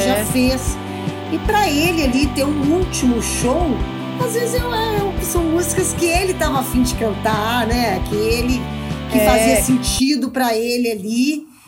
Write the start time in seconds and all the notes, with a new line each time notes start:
Already playing: G1 G4 D5 F#5 B5
0.08 G2 D3 G3 B3 D4 F#4 G4, open hi-hat
0.27 G2 D3 G3 B3 D4 F#4 G4, snare, open hi-hat
0.47 G1 G2 D3 G3 B3 D4 F#4 G4, kick, open hi-hat
0.67 G2 D3 G3 B3 D4 F#4 G4, kick, open hi-hat
0.87 G2 D3 G3 B3 D4 F#4 G4, open hi-hat
1.06 G2 D3 G3 B3 D4 F#4 G4, snare, open hi-hat
1.26 G2 D3 G3 B3 D4 F#4 G4, open hi-hat
1.45 G1 G2 D3 G3 B3 D4 F#4 G4, kick, open hi-hat
1.64 G2 D3 G3 B3 D4 F#4 G4, open hi-hat
1.84 G2 D3 G3 B3 D4 F#4 G4, snare, open hi-hat
2.04 D2 G2 D3 G3 B3 D4 F#4 G4, kick, open hi-hat
2.23 F#1 G2 D3 G3 B3 D4 F#4 G4, kick, open hi-hat
2.43 G2 D3 G3 B3 D4 F#4 G4, open hi-hat
2.62 G2 D3 G3 B3 D4 F#4 G4, snare, open hi-hat
2.73 snare
2.82 C2 C3 E3 G3 B3 E4 G4 C5 E5, kick, crash
3.02 C2 C3 E3 G3 B3 E4 G4
3.21 C3 E3 G3 B3 E4 G4, open hi-hat
3.41 C3 E3 G3 B3 E4 G4, snare, open hi-hat
3.60 C2 C3 E3 G3 B3 E4 G4, kick, open hi-hat
3.80 C3 E3 G3 B3 E4 G4, kick, open hi-hat
4.00 C3 E3 G3 B3 E4 G4, open hi-hat
4.19 C3 E3 G3 B3 E4 G4, snare, open hi-hat
4.39 C3 E3 G3 B3 E4 G4, open hi-hat
4.58 G1 G2 D3 G3 B3 D4 E4 G4 B4 D5 B5, kick, open hi-hat
4.77 G2 D3 G3 B3 D4 E4 G4 B4 D5, open hi-hat
4.97 G2 D3 G3 B3 D4 E4 G4 B4 D5, snare, open hi-hat
5.17 D2 G2 D3 G3 B3 D4 E4 G4 B4 D5, kick, open hi-hat
5.36 E1 G2 D3 G3 B3 D4 E4 G4 B4 D5, kick, open hi-hat
5.57 G2 D3 G3 B3 D4 E4 G4 B4 D5, open hi-hat
5.76 G2 D3 G3 B3 D4 E4 G4 B4 D5, snare, open hi-hat
5.95 G2 D3 G3 B3 D4 E4 G4 B4 D5, snare
6.14 C2 C3 E3 G3 E4 G4 B4 E5 B5, kick, open hi-hat
6.35 G3 B3 E4 G4, open hi-hat
6.44 C3, kick
6.54 E3 G3 E4 G4, snare, open hi-hat
6.73 C2 G3, kick, open hi-hat
6.83 C2, kick
6.93 G1 G2 D3 G3 B3 D4 G4 B4 D5, kick, open hi-hat
7.13 G3 B3 D4 G4, open hi-hat
7.32 G3 B3 D4 G4, snare, open hi-hat
7.52 G3 B3 D4 G4, open hi-hat
7.64 snare
7.72 E1 E2 B2 E3 G3 B3 G4 E5, kick, open hi-hat
7.92 E3 G3 B3 G4, open hi-hat
8.01 E1, kick
8.10 E3 G3 B3 E4 G4, snare, open hi-hat
8.30 E2 E3, kick, open hi-hat
8.40 B1, kick
8.50 D2 D3 A3 D4 F#4 C5 D5 A5, kick, open hi-hat
8.70 A3 D4 F#4, open hi-hat
8.89 D3 A3 C4 D4 F#4, snare, open hi-hat
9.09 A3 D4 F#4, open hi-hat
9.28 C2 C3 E3 G3 C4 G4 E5 B5, kick, open hi-hat
9.48 G3 C4 G4, open hi-hat
9.58 C3, kick
9.67 E3 G3 C4 G4, snare, open hi-hat
9.87 C2 C3, kick, open hi-hat